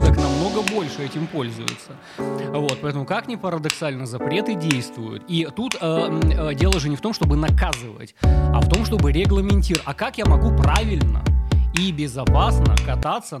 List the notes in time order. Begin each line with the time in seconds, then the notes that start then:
Already playing: C#2 C#3 A3 G4
0.05 A3, closed hi-hat, floor tom
0.16 C#4 D4 F#4, downlifter
0.68 finger snap
1.68 finger snap
2.18 C#3 A3 C#4 G4
2.69 finger snap
3.70 finger snap
4.20 B3 D4 A4
4.71 finger snap
5.72 finger snap
5.96 A3 C#4 G4
6.22 kick
6.61 kick
6.72 finger snap
7.23 kick
7.48 kick
7.73 finger snap
8.23 D2 C#4 D4 F#4, kick
8.62 kick
8.74 finger snap
8.99 kick
9.25 kick
9.50 kick
9.75 finger snap
10.25 C#2 A3 C#4 G4, kick
10.64 kick
10.76 finger snap
11.01 kick
11.26 kick
11.52 kick
11.77 finger snap
12.26 B1 B3 D4 A4, kick
12.66 kick
12.77 finger snap